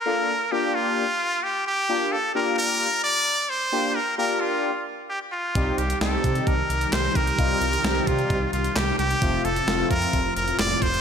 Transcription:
<<
  \new Staff \with { instrumentName = "Muted trumpet" } { \time 4/4 \key g \minor \tempo 4 = 131 bes'4 g'8 f'4. g'8 g'8~ | g'8 a'8 bes'8 bes'4 d''4 c''8~ | c''8 bes'8 bes'8 f'4 r8 g'8 f'8~ | f'8 g'8 a'4 bes'4 c''8 bes'8~ |
bes'4. f'4 f'8 g'8 g'8~ | g'8 a'4 bes'4 bes'8 d''8 c''8 | }
  \new Staff \with { instrumentName = "Analog polysynth" } { \time 4/4 \key g \minor <bes d' f' a'>8 r8 <bes d' f' g'>4 r2 | <bes d' f' g'>8 r8 <bes d' f' g'>4 r2 | <bes d' f' g'>8 r8 <bes d' f' g'>4 r2 | <g c' ees' g'>8 r8 <g c' ees' g'>4 r2 |
<g c' ees' f'>8 r8 <g c' ees' g'>4 r2 | <f a c' f'>8 r8 <f a c' f'>4 r2 | }
  \new Staff \with { instrumentName = "String machine" } { \clef bass \time 4/4 \key g \minor r1 | r1 | r1 | <c ees g ees' g'>1~ |
<c ees g ees' g'>1 | <a, f c' f'>1 | }
  \new Staff \with { instrumentName = "Analog synth bass" } { \clef bass \time 4/4 \key g \minor r1 | r1 | r1 | c,8 c,8 c,8 c8 c,8 c,8 c,8 c,8 |
c,8 c,8 c,8 c8 c,8 c,8 c,8 c,8 | f,,8 f,,8 f,,8 f,8 f,,8 f,,8 f,,8 f,,8 | }
  \new DrumStaff \with { instrumentName = "Drums" } \drummode { \time 4/4 r4 r4 r4 r4 | r4 r4 r4 r4 | r4 r4 r4 r4 | <hh bd>8 hh16 hh16 <hh sn>8 <hh bd>16 hh16 <hh bd>8 hh16 hh16 <hc hh sn>8 <hh bd>16 hh16 |
<hh bd>8 hh16 hh16 <hh sn>8 <hh bd>16 hh16 <hh bd>8 hh16 hh16 <hc hh sn>8 hh16 hh16 | <hh bd>8 hh16 hh16 <hh sn>8 <hh bd>16 hh16 <hh bd>8 hh16 hh16 <hc hh sn>8 <hh bd>16 hh16 | }
>>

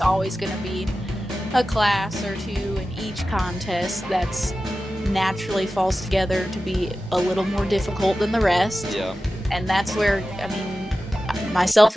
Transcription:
<<
  \new Staff \with { instrumentName = "Lead electric guitar" } { \time 4/4 \key a \minor \tempo 4 = 144 r1 | r1 | r4. <a' d''>8 <g' c''>8 a'4.~ | a'4. r2 r8 |
r4. <a' d''>8 <g' c''>8 a'4.~ | a'4. r2 <a' d''>8 | <c'' e''>8 <d'' g''>8 g''4 r8 a''16 g''16 e''16 d''16 c''16 a'16 | }
  \new Staff \with { instrumentName = "Overdriven electric guitar" } { \clef bass \time 4/4 \key a \minor <a, e>8 <a, e>8 <a, fis>8 <a, fis>8 <a, g>8 <a, g>8 <a, fis>8 <a, fis>8 | <a, e>8 <a, e>8 <a, fis>8 <a, fis>8 <e, b,>8 <e, d>8 <e, cis>8 <e, cis>8 | r1 | r1 |
r1 | r1 | r1 | }
  \new Staff \with { instrumentName = "Fingered electric bass" } { \clef bass \time 4/4 \key a \minor a,,8 a,,8 d,8 d,8 a,,8 a,,8 d,8 d,8 | a,,8 a,,8 d,8 d,8 e,,8 e,,8 gis,,8 gis,,8 | a,,8 a,,8 g,,4 a,,8 c,8 d,4 | a,,8 a,,8 g,,4 a,,8 c,8 d,4 |
a,,8 a,,8 g,,4 a,,8 c,8 d,4 | a,,8 a,,8 g,,4 a,,8 c,8 d,4 | a,,8 a,,8 g,,4 a,,8 c,8 d,4 | }
  \new DrumStaff \with { instrumentName = "Drums" } \drummode { \time 4/4 <hh bd>8 hh8 <hh sn>8 hh8 <hh bd>8 <hh bd>8 <hh sn>8 hh8 | <hh bd>8 hh8 <hh sn>8 hh8 <hh bd>8 <hh bd>8 sn8 toml16 tomfh16 | <cymc bd>8 hho8 <hho sn>8 hho8 <hho bd>8 <hho bd>8 <hho sn>16 sn16 hho16 sn16 | <hho bd>8 hho8 <hho sn>8 hho8 <hho bd>8 <hho bd>8 <hho sn>8 hho16 sn16 |
<hho bd>8 hho8 <hho sn>8 hho8 <hho bd>8 <hho bd>8 <hho sn>8 hho16 sn16 | <hho bd>8 hho8 <hho sn>8 hho8 <hho bd>8 <hho bd>8 sn8 sn16 sn16 | <hho bd>8 hho8 <hho sn>8 hho8 <hho bd>8 <hho bd>8 <hho sn>16 sn16 hho16 sn16 | }
>>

